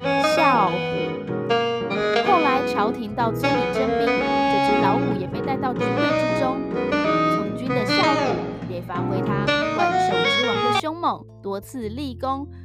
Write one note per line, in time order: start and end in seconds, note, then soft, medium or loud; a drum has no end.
0.00 0.17 E2 medium
0.05 0.23 C#4 medium
0.21 0.31 F2 medium
0.21 0.33 D#4 medium
0.32 1.12 E2 medium
0.37 0.57 C#4 loud
0.53 0.63 F#3 medium
0.53 0.63 B3 medium
0.53 0.66 B3 medium
0.53 0.64 E4 medium
0.53 0.63 A#4 medium
0.53 0.64 C#5 medium
0.67 1.14 B3 medium
0.97 1.15 D#3 medium
0.97 1.15 G#3 soft
0.97 1.15 C#4 soft
0.97 1.15 F#4 soft
0.97 1.15 A#4 medium
1.16 muted upright bass stroke soft
1.27 1.88 B2 medium
1.27 1.46 D#3 medium
1.27 1.47 G#3 medium
1.27 1.47 C#4 medium
1.27 1.47 F#4 medium
1.27 1.47 A#4 medium
1.50 1.79 A#3 medium
1.80 1.91 D#3 medium
1.80 1.91 G#3 medium
1.80 1.91 C#4 medium
1.80 1.91 F#4 medium
1.80 1.91 A#4 medium
1.90 2.21 D#2 medium
1.90 1.97 G3 medium
1.95 2.15 G#3 medium
2.16 2.20 A#3 medium
2.24 3.16 G#2 medium
2.24 2.72 C#3 medium
2.24 2.72 F#3 medium
2.24 2.72 B3 medium
2.24 2.85 B3 medium
2.24 2.72 E4 medium
2.24 2.72 G#4 medium
2.76 2.87 C#3 medium
2.76 2.87 F#3 medium
2.76 2.87 B3 medium
2.76 2.87 E4 medium
2.76 2.87 G#4 medium
3.19 3.50 B2 medium
3.19 3.68 E3 medium
3.19 3.68 D#4 soft
3.19 3.68 G#4 soft
3.19 3.68 A#4 soft
3.19 3.68 B4 medium
3.43 3.56 C#4 medium
3.51 3.82 F#2 medium
3.51 3.74 B3 medium
3.75 3.89 A3 medium
3.82 4.02 E2 medium
3.87 4.06 A#3 medium
4.04 4.22 B3 medium
4.04 muted upright bass stroke soft
4.15 4.46 D#2 medium
4.15 4.34 D#3 medium
4.15 4.34 G#3 medium
4.15 4.34 C#4 medium
4.15 4.35 F#4 medium
4.15 4.34 A#4 medium
4.21 5.14 C#4 medium
4.47 4.78 C#2 medium
4.68 4.98 C#3 medium
4.68 4.98 F#3 medium
4.68 4.98 B3 medium
4.68 4.98 E4 medium
4.68 4.98 G#4 medium
4.78 5.10 B1 medium
5.00 5.11 E3 medium
5.00 5.11 A#3 medium
5.00 5.11 D#4 medium
5.00 5.11 G#4 medium
5.00 5.11 B4 medium
5.11 5.42 F#1 medium
5.32 5.73 D#3 medium
5.32 5.73 G#3 medium
5.32 5.73 C#4 medium
5.32 5.73 F#4 medium
5.32 5.74 A#4 medium
5.44 5.62 G#1 medium
5.65 muted upright bass stroke soft
5.76 6.07 A#1 medium
5.76 5.94 D#3 medium
5.76 5.94 G#3 medium
5.76 5.99 B3 medium
5.76 5.94 C#4 medium
5.76 5.94 F#4 medium
5.76 5.95 A#4 medium
5.98 6.12 D4 medium
6.08 6.38 B1 medium
6.08 6.41 D#4 medium
6.28 6.69 C#3 medium
6.28 6.69 F#3 medium
6.28 6.69 B3 medium
6.28 6.69 E4 medium
6.28 6.69 G#4 medium
6.40 6.70 D#2 medium
6.71 7.02 F#2 medium
6.71 6.90 D#3 medium
6.71 6.90 G#3 medium
6.71 6.90 C#4 medium
6.71 6.90 F#4 medium
6.71 6.90 A#4 medium
6.75 6.91 B3 medium
6.92 7.07 D4 medium
7.04 7.33 E2 medium
7.04 7.52 C#3 medium
7.04 7.52 E3 medium
7.04 7.52 F#3 medium
7.04 7.52 B3 soft
7.04 7.36 D#4 medium
7.04 7.52 G#4 medium
7.34 7.65 D#2 medium
7.66 7.77 C#2 medium
7.66 7.90 B3 medium
7.77 7.88 B1 medium
7.88 7.98 G#1 medium
7.88 7.99 D4 medium
7.98 8.29 B1 medium
7.98 8.47 C#3 medium
7.98 8.47 E3 medium
7.98 8.47 F#3 medium
7.98 8.47 B3 medium
7.98 8.47 G#4 medium
8.03 8.31 D#4 medium
8.30 8.61 G#1 medium
8.62 8.81 A#1 medium
8.83 muted upright bass stroke soft
8.94 9.26 B1 medium
8.94 9.12 D3 medium
8.94 9.12 G3 medium
8.94 9.12 C4 medium
8.94 9.12 F4 medium
8.94 9.13 A4 medium
9.15 9.42 D#3 medium
9.15 9.43 G#3 medium
9.15 9.43 C#4 medium
9.15 9.43 F#4 medium
9.15 9.43 A#4 medium
9.26 9.57 C#2 medium
9.48 9.64 D4 medium
9.58 9.89 D#2 medium
9.62 9.78 D#4 medium
9.79 9.93 F4 loud
9.89 10.20 E2 medium
9.89 10.13 F#4 medium
10.10 10.21 D#3 medium
10.10 10.21 G#3 medium
10.10 10.21 C#4 medium
10.10 10.21 F#4 medium
10.10 10.26 A#4 loud
10.10 10.21 A#4 medium
10.21 10.40 G#2 medium
10.21 10.43 C#5 loud
10.41 10.57 A#4 medium
10.41 muted upright bass stroke soft
10.53 10.80 A#2 medium
10.53 10.74 G#4 medium
10.75 10.80 G4 medium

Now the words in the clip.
笑虎。后来朝廷到村里征兵。这只老虎也被带到军队之中，从军的笑虎也发挥他万兽之王的凶猛，多次立功，